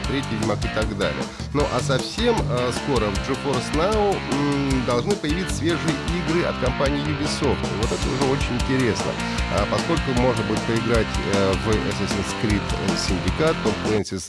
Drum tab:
CC |----------------|x---------------|----------------|----------------|
RD |x-x-x-x-x-x-----|--x-x-x-x-x-x-x-|x-x-x-x-x-x-x-x-|x-x-x-x-x-x-x-x-|
SD |----o-------o---|---oo-------o---|----o-------o---|----o-------o-o-|
T2 |----------------|----------------|----------------|----------------|
FT |--------------o-|----------------|----------------|----------------|
BD |o-----o-o-------|o-----o-o-----o-|o-----o-o-------|o-----o-o-----o-|

CC |----------------|x---------------|----------------|----------------|
RD |----------------|--x-x-x-x-x-x-x-|x-x-x-x-x-x-x-x-|x-x-x-x-x-x-x-x-|
SD |o---------o---o-|----o-------o---|----o-------o---|----o-------o---|
T2 |--------o-------|----------------|----------------|----------------|
FT |------------o---|----------------|----------------|----------------|
BD |----o-o---------|o-o---o-o-------|o-o---o-o-------|o-o---o-o-------|

CC |----------------|
RD |x-x-x-x-x-x-----|
SD |----o-o-----o-o-|
T2 |----------------|
FT |----------------|
BD |o-o---o-o-------|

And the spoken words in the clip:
третий Ведьмак и так далее. Ну а совсем э, скоро в GeForce Now должны появиться свежие игры от компании Ubisoft. И вот это уже очень интересно, а, поскольку можно будет поиграть в Assassin's Creed Syndicate, Tom Clancy's